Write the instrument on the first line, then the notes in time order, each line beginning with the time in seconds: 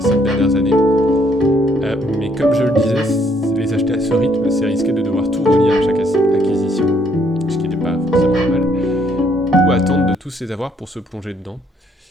felt piano
0.04 C#2 B4
0.40 C#4
0.72 E4 A4
1.08 C#4
1.40 C#3 G4
1.76 C#4
2.08 E4
2.42 C#4 D5
2.75 A2 C#5
3.09 C#4
3.43 E4
3.76 C#4
4.11 A3 B4
4.44 C#4
4.79 E4
5.13 C#4
5.46 G2 A4
5.81 B3
6.14 F#4 G4
6.47 B3
6.78 G2 F#4
7.13 E3
7.48 F#4
7.81 B3
8.13 B1 B4
8.48 C#4
8.83 F#4
9.18 C#4
9.53 F#2 F#5
9.89 C#4